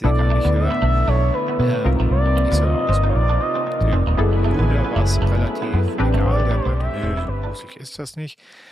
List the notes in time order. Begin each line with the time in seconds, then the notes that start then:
0.04 B1 D3 A3 B3 D4 E4 A4 D5
0.19 muted clean electric guitar stroke
0.30 A3
0.45 D2 B3
0.56 E5, muted clean electric guitar stroke
0.71 B3
0.82 B1 A3
1.08 B1 A3 C#5
1.34 B4, muted clean electric guitar stroke
1.48 B3
1.59 B2 B3
1.74 muted clean electric guitar stroke
1.84 C2 C3 A#3 C4 D#4 F4 A#4
2.00 A#1 A3
2.11 C2 D5
2.26 muted clean electric guitar stroke
2.37 A#3
2.52 D2 B3
2.63 D#5, muted clean electric guitar stroke
2.89 G1 C4
3.04 D#4
3.10 C#5
3.15 A#1 D5
3.29 D4
3.41 D#5, muted clean electric guitar stroke
3.55 C4
3.67 muted clean electric guitar stroke
3.81 A1
3.92 F1 C4
4.07 D#1 A#3
4.17 F#1 F#3 A3 B3 C#4 E4 G#4 A4 B4 G#5
4.33 muted clean electric guitar stroke
4.44 A3
4.59 A1 B3
4.70 muted clean electric guitar stroke
4.85 B3
4.96 F#1 A3
5.22 F#1 A3
5.48 muted clean electric guitar stroke
5.62 B3
5.74 F#2 B3
5.88 muted clean electric guitar stroke
5.98 A1 A3 C4 D4 G4 B4
6.14 G1 A3
6.25 A1 D5
6.40 muted clean electric guitar stroke
6.51 A3
6.65 B1 B3
6.77 E5, muted clean electric guitar stroke
7.03 E1 C4
7.17 E4
7.28 G1 B4
7.43 D4
7.55 muted clean electric guitar stroke
7.69 C4
7.81 muted clean electric guitar stroke
7.95 F#1
8.06 F#1 C4
8.21 G1 A3